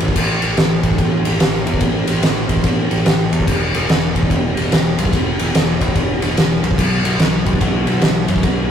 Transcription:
0.00 G#1, ride
0.08 kick
0.16 A1, kick, crash
0.42 A1, ride
0.57 A1, snare, ride
0.83 A1, kick, ride
0.91 kick
0.98 A1, kick, ride
1.25 A1, ride
1.40 A1, snare, ride
1.54 snare
1.67 E2, ride
1.74 kick
1.80 A1, kick, ride
2.07 A1, ride
2.23 A1, snare, ride
2.49 A1, kick, ride
2.57 kick
2.64 A1, kick, ride
2.91 A1, ride
3.05 A1, snare, ride
3.32 E2, ride
3.40 kick
3.47 E1, kick, crash
3.74 E1, ride
3.89 E1, snare, ride
4.15 E1, kick, ride
4.23 kick
4.30 E1, kick, ride
4.57 E1, ride
4.72 E1, snare, ride
4.98 B1, ride
5.05 kick
5.13 E1, kick, ride
5.39 E1, ride
5.54 E1, snare, ride
5.81 E1, kick, ride
5.88 kick
5.95 E1, kick, ride
6.22 E1, ride
6.37 E1, snare, ride
6.63 B1, ride
6.71 kick
6.78 B1, kick, crash
7.04 B1, ride
7.19 B1, snare, ride
7.46 B1, kick, ride
7.53 kick
7.61 B1, kick, ride
7.87 B1, ride
8.02 B1, snare, ride
8.28 F#2, ride
8.36 kick
8.43 B1, kick, ride

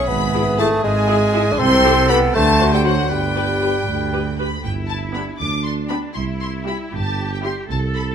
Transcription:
Already playing: G#4 C#5 E5
0.06 G#1 G#2 B3 B4 B5
0.34 E4 G#4
0.58 A3 E4 G#4 A4 A5
0.82 G#1 G#2 G#3 G#4 G#5
1.08 E4 G#4
1.33 E4 G#4
1.52 D4
1.58 C2 C3 C4 A4 C5 G5 C6
1.84 G4 A4
2.09 B3 G4 A4 B4 B5
2.34 D2 D3 A3 A4 C5 F#5 A5
2.60 F#4 C5
2.73 G3 G4 G5
2.84 F#3 F#4 C5 F#5
3.10 G1 G2 G3 G4 B4 G5
3.36 G4 B4
3.62 G4 B4
3.87 D2
4.12 G4 B4
4.39 G4 B4 B5
4.64 G1 E4 G5
4.88 A5
5.15 B3 D4 G4 G5 B5
5.39 D2 D4 D6
5.65 C6
5.89 B3 D4 G4 G5 B5
6.15 C2 E4 C6
6.42 C6
6.67 G3 E4 G4 G5 B5
6.93 G1 G4 A5
7.33 G5
7.44 G3 E4 G4 G5 C6
7.69 C2 A4 A5
7.96 B5

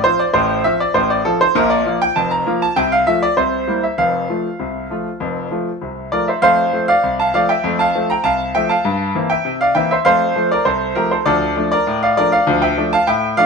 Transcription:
0.04 F3 C4 F4 C5
0.20 D5
0.34 A1 A2 C5
0.64 F3 C4 F4 E5
0.80 D5
0.94 A1 A2 C5
1.10 D5
1.25 F3 C4 F4 A4
1.41 C5
1.55 A#1 A#2 A#4
1.70 D5
1.85 F3 A#3 F4
2.02 G5
2.16 F1 F2 A5
2.31 A#5
2.46 F3 A#3 F4
2.62 A5
2.76 C2 C3 G5
2.92 F5
3.07 F3 A3 F4 E5
3.23 D5
3.37 C2 C3 C5
3.67 G3 A#3 E4
3.83 E5
3.98 F1 F2 F5
4.29 F3 A3 F4
4.59 C2 C3
4.90 F3 A3 F4
5.20 F1 F2
5.51 F3 A3 F4
5.81 C2 C3
6.12 F3 A3 F4 A#4 D5
6.28 C5 E5
6.42 F2 A3 C5 F5
6.72 F3 A3 C4
6.88 D5 F5
7.03 C2
7.20 F5 A5
7.34 F3 A3 C4 D5 F5
7.49 E5 G5
7.64 F2 A3
7.79 F5 A5
7.95 F3 A3 C4
8.10 G5 A#5
8.24 C2 F5 A5
8.55 F3 A3 C4 E5 G5
8.69 F5 A5
8.85 G2
9.15 E3 A#3 C4
9.30 E5 G5
9.45 C3
9.61 D5 F5
9.75 E3 A#3 C4 E5 G5
9.91 C5 E5
10.05 F2 A3 C5 F5
10.35 F3 A3 C4
10.52 A#4 D5
10.65 C2 A4 C5
10.95 F3 A3 C4 G4 A#4
11.11 A4 C5
11.26 D2 F3 A4 D5
11.57 F3 A3 D4
11.72 A#4 D5
11.87 A2
12.03 D5 F5
12.17 F3 A3 D4 A#4 D5
12.32 D5 F5
12.47 D2 F3
12.62 E5 G5
12.77 F3 A3 D4
12.93 F5 A5
13.07 A2 E5 G5
13.37 F3 A3 D4 D5 F5

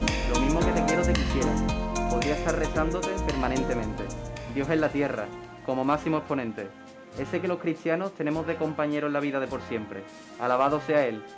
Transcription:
Already playing: C3 F3 A3 C4 D#4 F4 A4 C5, impact
0.08 finger snap, kick, shaker
0.23 F1
0.34 D#4, shaker
0.49 shaker
0.59 F1 F3 A3 C4 D#4 F4, kick, shaker
0.64 A4
0.76 shaker
0.88 C5, shaker
1.03 C2, shaker
1.15 finger snap, kick, shaker
1.30 D#4, shaker
1.40 F1 F3 A3 C4 D#4, shaker
1.44 A4
1.57 shaker
1.69 D#4, kick, shaker
1.84 F1
1.95 F4, shaker
2.10 shaker
2.22 C5, finger snap, kick, shaker
2.37 F1, shaker
2.49 shaker
2.64 D#4, shaker
2.74 D#1 D#3 F#3 A#3 D#4 F4, kick, shaker
2.78 A#4
2.91 shaker
3.03 D#4, shaker
3.17 A#1, shaker
3.29 F4, finger snap, kick, shaker
3.54 D#1 F#3 A#3 D#4 F4 A#4, shaker
3.58 A#4
3.71 shaker
3.83 kick, shaker
3.98 D#1 D#4
4.10 shaker
4.25 shaker
4.36 D#4, finger snap, kick, shaker
4.51 D#1
4.63 F4, shaker
4.78 shaker
4.88 A#1 C#3 F3 A#3 C#4 F4 F5, kick, shaker
4.92 A#4
5.05 shaker
5.17 shaker
5.32 F1 F4, shaker
5.44 finger snap, kick, shaker
5.59 shaker
5.69 A#1 F3 A#3 C#4 F4, shaker
5.73 A#4
5.86 shaker
5.97 A#4, kick, shaker
6.12 A#1
6.24 F5, shaker
6.39 shaker
6.51 finger snap, kick, shaker
6.66 F2 F4, shaker
6.78 shaker
6.93 shaker

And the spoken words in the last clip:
Lo mismo que te quiero te quisiera. Podría estar rezándote permanentemente. Dios en la tierra, como máximo exponente, ese que los cristianos tenemos de compañero en la vida de por siempre. Alabado sea Él,